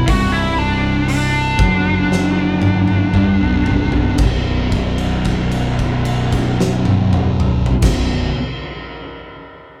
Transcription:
0.08 C1 C2 C3 F#4, kick, open hi-hat
0.33 E4
0.59 D4
1.08 D4, open hi-hat
1.59 F#1 F#2 F#3, kick
2.12 snare
2.62 high tom
2.88 high tom
3.13 G1 G2 G3, mid tom
3.40 B0 B1 B2
3.66 C1 C2 C3, floor tom
3.92 B0 B1 B2, floor tom
4.18 B0 B1 F#2 B2, kick, crash
4.72 kick, crash
4.98 crash
5.24 kick, crash
5.51 crash
5.79 kick, crash
6.05 crash
6.32 kick, crash
6.60 snare
6.85 high tom
7.13 mid tom
7.40 mid tom
7.66 floor tom
7.81 B0 B1 F#2 B2, kick, snare, crash

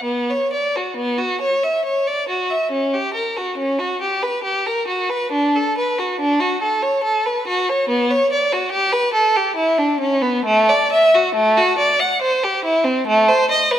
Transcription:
0.03 B3
0.30 C#5
0.53 D5
0.76 F#4
0.96 B3
1.18 F#4
1.41 C#5
1.63 E5
1.85 C#5
2.07 D5
2.28 F#4
2.50 E5
2.71 C#4
2.94 G4
3.14 A#4
3.37 F#4
3.58 C#4
3.79 F#4
4.01 G4
4.23 B4
4.44 G4
4.66 A#4
4.87 F#4
5.10 B4
5.32 D4
5.56 A4
5.78 B4
5.99 F#4
6.20 D4
6.40 F#4
6.62 A4
6.82 C#5
7.04 A4
7.26 B4
7.47 F#4
7.69 C#5
7.89 B3
8.11 C#5
8.32 D5
8.53 F#4
8.71 G4
8.92 B4
9.14 A4
9.36 G4
9.56 E4
9.78 D4
10.00 C#4
10.22 B3
10.45 A3
10.69 D5
10.92 E5
11.14 F#4
11.35 A3
11.57 F#4
11.78 D5
12.00 F#5
12.22 C5
12.44 G4
12.65 E4
12.85 C4
13.07 A3
13.29 C5
13.51 D#5
13.71 B4

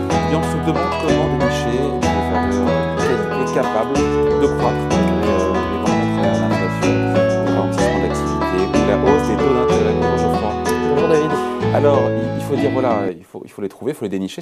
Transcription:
Already playing: A3 C#4 C#5
0.10 E1 E2 B2 E3 G#3 B3 G#4, shaker
0.14 E5
0.28 shaker
0.43 B3
0.74 E3 G#3 B3 D4 G#4
0.92 E4
1.07 D2 D3 B3 F#4 D5, shaker
1.40 B3 D5
1.55 shaker
1.71 B3 F#4, shaker
1.82 C#5
2.01 E2 B2 E3 G#3 B3 G#4 E5, shaker
2.35 B3
2.52 shaker
2.65 E3 G#3 B3 E4 G#4 C#5
2.97 E2 B2 E3 G#3 B3 G#4, shaker
3.03 B4
3.16 shaker
3.31 G#3
3.47 shaker
3.62 E3 G#3 B3 G#4, shaker
3.95 D2 D3 A3 D4 F#4 A4, shaker
4.11 shaker
4.27 D4
4.31 B4
4.44 shaker
4.58 D3 A3 D4 F#4 B4
4.91 E2 B2 E3 F#3 G#3 B3 E4 C#5, shaker
5.23 G#3 C#5
5.38 shaker
5.54 F#3 G#3 B3 E4, shaker
5.86 A1 A2 E3 A3 E4, shaker
5.92 E5
6.02 shaker
6.18 C#4
6.23 D5
6.34 shaker
6.50 E3 A3 C#4 E4 E5
6.81 A1 A2 F#3 A3 C#4 F#4, shaker
6.86 B4
7.15 A3 C#5
7.29 shaker
7.45 A3 C#4 F#4, shaker
7.77 D2 D3 E3 A3 E4 F#4 E5, shaker
7.94 shaker
8.10 D4
8.26 shaker
8.40 D3 A3 E4 F#4
8.58 F#4
8.73 D2 D3 B3 D4 F#4 D5, shaker
9.06 B3 B4
9.23 shaker
9.38 B3 D4 F#4 A4, shaker
9.68 E2 B2 E3 F#3 G#3 B3 F#4 G#4, shaker
9.88 shaker
10.02 B3, shaker
10.17 shaker
10.33 E3 G#3 B3 F#4
10.50 shaker
10.65 E2 B2 E3 B3 F#4 A4, shaker
10.82 shaker
10.97 G#3 B4
11.14 shaker
11.29 E3 G#3 B3 F#4
11.60 A1 A2 E3 A3 C#4 E4 A4
11.94 C#5
12.21 E3 A3 C#4 E4
12.55 A2 E3 A3 C#4 E4 E5
12.90 E5

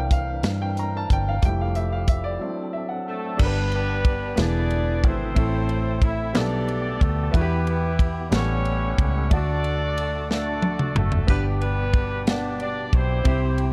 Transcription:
Already playing: C2 E3 A#3 C4 D4 A#4 E5 F5 G5
0.11 F5, kick, closed hi-hat
0.43 G2, snare, closed hi-hat
0.62 G5
0.77 A#5, closed hi-hat
0.97 A5
1.10 G1 G5, kick, closed hi-hat
1.29 F5
1.42 F1 F3 G3 A3 E4 G4 G5, kick, closed hi-hat
1.61 F5
1.75 E5, closed hi-hat
1.92 F5
2.08 E5, kick, closed hi-hat
2.24 D5
2.40 F#3 C4 D4 E4 A4
2.73 E5
2.89 F#5
3.08 A3 A4
3.37 G1 G2 G3 B3 D4 G4 A#4, kick, crash
3.42 B3 D4 G4 B4
3.46 B4
3.72 B3 D4 G4 B4, ride
4.05 kick, ride
4.36 E1 B2 D3 E3 B3 D4 E4 G#4 D5, snare, ride
4.40 G#4 B4
4.71 ride
5.04 G#1 C4 E4 C5, kick, ride
5.08 A4
5.35 A1 A2 A3 C4 E4 A4, kick, ride
5.69 ride
6.02 E4 E5, kick, ride
6.33 B1 B2 G3 A3 B3 D4 D#4 G4 A4 D5, snare, ride
6.37 G4 A4
6.68 ride
7.01 D2 A3 A4, kick, ride
7.31 E2 E3 B3 E4 F#4 G4 B4, kick, ride
7.37 E4 G4
7.41 G4
7.67 B3 B4, ride
7.99 kick, ride
8.29 A1 A2 G3 B3 C#4 A4 F#5, snare, ride
8.34 C#4 E4 G4 C#5
8.65 ride
8.98 C#2 C#4 C#5, kick, ride
9.30 D2 D3 A3 D4 E4 F#4 D5, kick, ride
9.34 F#4 A4
9.64 ride
9.98 ride
10.30 A3 D4 F#4 A4 D5, snare
10.62 high tom
10.79 mid tom
10.95 F#1 A3 A4, mid tom
11.12 floor tom
11.27 G1 G2 B2 B3 D4 G4 B4, kick, splash
11.31 D4 G4
11.61 B3 D4 G4 B4, ride
11.93 kick, ride
12.27 B3 D4 D5 F#5, snare, ride
12.60 D4 D5, ride
12.93 B1 C4 E4 G4 C5, kick, ride
13.24 C2 C3 C4 E4 G4, kick, ride
13.58 ride

